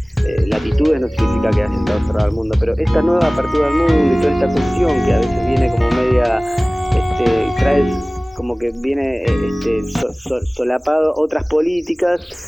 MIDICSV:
0, 0, Header, 1, 6, 480
1, 0, Start_track
1, 0, Key_signature, 6, "major"
1, 0, Tempo, 674157
1, 844, Time_signature, 4, 2, 24, 8
1, 7141, End_track
2, 0, Start_track
2, 0, Title_t, "Tenor saxophone"
2, 0, Program_c, 0, 66
2, 2299, Note_on_c, 0, 63, 101
2, 2778, Note_on_c, 0, 65, 117
2, 2788, Note_off_c, 0, 63, 0
2, 3217, Note_off_c, 0, 65, 0
2, 3217, Note_on_c, 0, 65, 79
2, 3265, Note_on_c, 0, 66, 112
2, 3276, Note_off_c, 0, 65, 0
2, 3743, Note_on_c, 0, 65, 115
2, 3754, Note_off_c, 0, 66, 0
2, 4122, Note_off_c, 0, 65, 0
2, 4131, Note_on_c, 0, 63, 98
2, 4464, Note_on_c, 0, 65, 98
2, 4474, Note_off_c, 0, 63, 0
2, 4702, Note_on_c, 0, 66, 116
2, 4712, Note_off_c, 0, 65, 0
2, 6133, Note_off_c, 0, 66, 0
2, 7096, Note_on_c, 0, 58, 86
2, 7141, Note_off_c, 0, 58, 0
2, 7141, End_track
3, 0, Start_track
3, 0, Title_t, "Vibraphone"
3, 0, Program_c, 1, 11
3, 124, Note_on_c, 1, 68, 65
3, 265, Note_off_c, 1, 68, 0
3, 268, Note_on_c, 1, 70, 61
3, 358, Note_off_c, 1, 70, 0
3, 362, Note_on_c, 1, 68, 67
3, 504, Note_off_c, 1, 68, 0
3, 514, Note_on_c, 1, 73, 63
3, 601, Note_off_c, 1, 73, 0
3, 608, Note_on_c, 1, 70, 69
3, 747, Note_off_c, 1, 70, 0
3, 757, Note_on_c, 1, 73, 60
3, 835, Note_on_c, 1, 56, 78
3, 841, Note_on_c, 1, 59, 75
3, 847, Note_on_c, 1, 63, 79
3, 854, Note_on_c, 1, 66, 76
3, 861, Note_on_c, 1, 70, 91
3, 983, Note_off_c, 1, 73, 0
3, 1523, Note_off_c, 1, 56, 0
3, 1526, Note_off_c, 1, 59, 0
3, 1529, Note_off_c, 1, 63, 0
3, 1532, Note_off_c, 1, 66, 0
3, 1536, Note_off_c, 1, 70, 0
3, 2032, Note_on_c, 1, 56, 80
3, 2040, Note_on_c, 1, 59, 69
3, 2047, Note_on_c, 1, 63, 74
3, 2052, Note_on_c, 1, 65, 70
3, 2057, Note_on_c, 1, 70, 87
3, 2338, Note_off_c, 1, 56, 0
3, 2342, Note_off_c, 1, 59, 0
3, 2345, Note_off_c, 1, 63, 0
3, 2348, Note_off_c, 1, 65, 0
3, 2350, Note_off_c, 1, 70, 0
3, 2754, Note_on_c, 1, 54, 81
3, 2758, Note_on_c, 1, 56, 57
3, 2766, Note_on_c, 1, 61, 72
3, 2771, Note_on_c, 1, 65, 74
3, 2778, Note_on_c, 1, 68, 81
3, 2806, Note_on_c, 1, 58, 73
3, 2819, Note_off_c, 1, 56, 0
3, 3442, Note_off_c, 1, 54, 0
3, 3448, Note_off_c, 1, 61, 0
3, 3451, Note_off_c, 1, 65, 0
3, 3455, Note_off_c, 1, 68, 0
3, 3469, Note_off_c, 1, 58, 0
3, 3471, Note_on_c, 1, 54, 62
3, 3477, Note_on_c, 1, 58, 62
3, 3484, Note_on_c, 1, 61, 56
3, 3490, Note_on_c, 1, 77, 63
3, 3497, Note_on_c, 1, 68, 69
3, 3836, Note_off_c, 1, 54, 0
3, 3839, Note_off_c, 1, 58, 0
3, 3843, Note_off_c, 1, 61, 0
3, 3845, Note_off_c, 1, 77, 0
3, 3849, Note_off_c, 1, 68, 0
3, 5387, Note_on_c, 1, 54, 84
3, 5393, Note_on_c, 1, 58, 79
3, 5401, Note_on_c, 1, 61, 78
3, 5406, Note_on_c, 1, 65, 75
3, 5413, Note_on_c, 1, 68, 96
3, 5580, Note_off_c, 1, 54, 0
3, 5583, Note_off_c, 1, 58, 0
3, 5587, Note_off_c, 1, 61, 0
3, 5590, Note_off_c, 1, 65, 0
3, 5593, Note_off_c, 1, 68, 0
3, 6587, Note_on_c, 1, 54, 69
3, 6595, Note_on_c, 1, 58, 66
3, 6598, Note_on_c, 1, 61, 67
3, 6605, Note_on_c, 1, 63, 71
3, 6614, Note_on_c, 1, 68, 80
3, 6954, Note_off_c, 1, 54, 0
3, 6958, Note_off_c, 1, 58, 0
3, 6960, Note_off_c, 1, 61, 0
3, 6963, Note_off_c, 1, 63, 0
3, 6968, Note_off_c, 1, 68, 0
3, 7141, End_track
4, 0, Start_track
4, 0, Title_t, "Fingered electric bass"
4, 0, Program_c, 2, 33
4, 843, Note_on_c, 2, 32, 105
4, 1300, Note_off_c, 2, 32, 0
4, 1321, Note_on_c, 2, 39, 95
4, 1691, Note_off_c, 2, 39, 0
4, 1803, Note_on_c, 2, 37, 99
4, 2172, Note_off_c, 2, 37, 0
4, 2280, Note_on_c, 2, 35, 82
4, 2738, Note_off_c, 2, 35, 0
4, 2766, Note_on_c, 2, 30, 102
4, 3221, Note_off_c, 2, 30, 0
4, 3243, Note_on_c, 2, 32, 100
4, 3612, Note_off_c, 2, 32, 0
4, 3721, Note_on_c, 2, 34, 97
4, 4091, Note_off_c, 2, 34, 0
4, 4203, Note_on_c, 2, 31, 88
4, 4572, Note_off_c, 2, 31, 0
4, 4683, Note_on_c, 2, 30, 109
4, 5140, Note_off_c, 2, 30, 0
4, 5162, Note_on_c, 2, 32, 96
4, 5619, Note_off_c, 2, 32, 0
4, 6603, Note_on_c, 2, 30, 91
4, 7060, Note_off_c, 2, 30, 0
4, 7082, Note_on_c, 2, 34, 83
4, 7141, Note_off_c, 2, 34, 0
4, 7141, End_track
5, 0, Start_track
5, 0, Title_t, "Muted fingered electric bass strokes"
5, 1711, Note_on_c, 9, 29, 46
5, 1782, Note_off_c, 9, 29, 0
5, 2187, Note_on_c, 9, 29, 44
5, 2258, Note_off_c, 9, 29, 0
5, 3631, Note_on_c, 9, 29, 48
5, 3702, Note_off_c, 9, 29, 0
5, 4592, Note_on_c, 9, 29, 43
5, 4663, Note_off_c, 9, 29, 0
5, 7141, End_track
6, 0, Start_track
6, 0, Title_t, "Drums"
6, 122, Note_on_c, 9, 36, 87
6, 123, Note_on_c, 9, 42, 71
6, 193, Note_off_c, 9, 36, 0
6, 194, Note_off_c, 9, 42, 0
6, 269, Note_on_c, 9, 36, 86
6, 340, Note_off_c, 9, 36, 0
6, 367, Note_on_c, 9, 42, 86
6, 372, Note_on_c, 9, 38, 120
6, 438, Note_off_c, 9, 42, 0
6, 443, Note_off_c, 9, 38, 0
6, 509, Note_on_c, 9, 36, 89
6, 580, Note_off_c, 9, 36, 0
6, 606, Note_on_c, 9, 42, 78
6, 677, Note_off_c, 9, 42, 0
6, 844, Note_on_c, 9, 36, 98
6, 846, Note_on_c, 9, 42, 88
6, 915, Note_off_c, 9, 36, 0
6, 917, Note_off_c, 9, 42, 0
6, 1085, Note_on_c, 9, 36, 100
6, 1087, Note_on_c, 9, 42, 76
6, 1157, Note_off_c, 9, 36, 0
6, 1158, Note_off_c, 9, 42, 0
6, 1330, Note_on_c, 9, 42, 81
6, 1331, Note_on_c, 9, 38, 124
6, 1401, Note_off_c, 9, 42, 0
6, 1402, Note_off_c, 9, 38, 0
6, 1560, Note_on_c, 9, 36, 103
6, 1565, Note_on_c, 9, 42, 65
6, 1631, Note_off_c, 9, 36, 0
6, 1637, Note_off_c, 9, 42, 0
6, 1801, Note_on_c, 9, 42, 85
6, 1803, Note_on_c, 9, 36, 85
6, 1872, Note_off_c, 9, 42, 0
6, 1875, Note_off_c, 9, 36, 0
6, 2043, Note_on_c, 9, 36, 94
6, 2044, Note_on_c, 9, 42, 70
6, 2114, Note_off_c, 9, 36, 0
6, 2115, Note_off_c, 9, 42, 0
6, 2287, Note_on_c, 9, 42, 85
6, 2292, Note_on_c, 9, 38, 124
6, 2358, Note_off_c, 9, 42, 0
6, 2363, Note_off_c, 9, 38, 0
6, 2527, Note_on_c, 9, 42, 78
6, 2598, Note_off_c, 9, 42, 0
6, 2766, Note_on_c, 9, 36, 97
6, 2768, Note_on_c, 9, 42, 96
6, 2837, Note_off_c, 9, 36, 0
6, 2839, Note_off_c, 9, 42, 0
6, 3009, Note_on_c, 9, 42, 79
6, 3080, Note_off_c, 9, 42, 0
6, 3251, Note_on_c, 9, 42, 79
6, 3253, Note_on_c, 9, 38, 123
6, 3323, Note_off_c, 9, 42, 0
6, 3324, Note_off_c, 9, 38, 0
6, 3484, Note_on_c, 9, 42, 69
6, 3556, Note_off_c, 9, 42, 0
6, 3630, Note_on_c, 9, 36, 93
6, 3702, Note_off_c, 9, 36, 0
6, 3720, Note_on_c, 9, 42, 90
6, 3792, Note_off_c, 9, 42, 0
6, 3962, Note_on_c, 9, 42, 67
6, 3963, Note_on_c, 9, 36, 92
6, 4033, Note_off_c, 9, 42, 0
6, 4034, Note_off_c, 9, 36, 0
6, 4110, Note_on_c, 9, 36, 90
6, 4181, Note_off_c, 9, 36, 0
6, 4207, Note_on_c, 9, 42, 83
6, 4212, Note_on_c, 9, 38, 121
6, 4278, Note_off_c, 9, 42, 0
6, 4284, Note_off_c, 9, 38, 0
6, 4351, Note_on_c, 9, 36, 91
6, 4422, Note_off_c, 9, 36, 0
6, 4450, Note_on_c, 9, 42, 82
6, 4521, Note_off_c, 9, 42, 0
6, 4685, Note_on_c, 9, 36, 97
6, 4687, Note_on_c, 9, 42, 93
6, 4756, Note_off_c, 9, 36, 0
6, 4758, Note_off_c, 9, 42, 0
6, 4925, Note_on_c, 9, 36, 104
6, 4927, Note_on_c, 9, 42, 75
6, 4997, Note_off_c, 9, 36, 0
6, 4998, Note_off_c, 9, 42, 0
6, 5170, Note_on_c, 9, 42, 82
6, 5171, Note_on_c, 9, 38, 118
6, 5241, Note_off_c, 9, 42, 0
6, 5242, Note_off_c, 9, 38, 0
6, 5400, Note_on_c, 9, 36, 101
6, 5404, Note_on_c, 9, 42, 66
6, 5471, Note_off_c, 9, 36, 0
6, 5475, Note_off_c, 9, 42, 0
6, 6603, Note_on_c, 9, 36, 99
6, 6603, Note_on_c, 9, 42, 90
6, 6674, Note_off_c, 9, 36, 0
6, 6675, Note_off_c, 9, 42, 0
6, 6844, Note_on_c, 9, 42, 73
6, 6916, Note_off_c, 9, 42, 0
6, 7085, Note_on_c, 9, 42, 79
6, 7087, Note_on_c, 9, 38, 118
6, 7141, Note_off_c, 9, 38, 0
6, 7141, Note_off_c, 9, 42, 0
6, 7141, End_track
0, 0, End_of_file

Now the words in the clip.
latitudes no significa que haya estado cerrado al mundo, pero esta nueva apertura al mundo y toda esta cuestión que a veces viene como media, este, trae como que viene eh, este, solapado otras políticas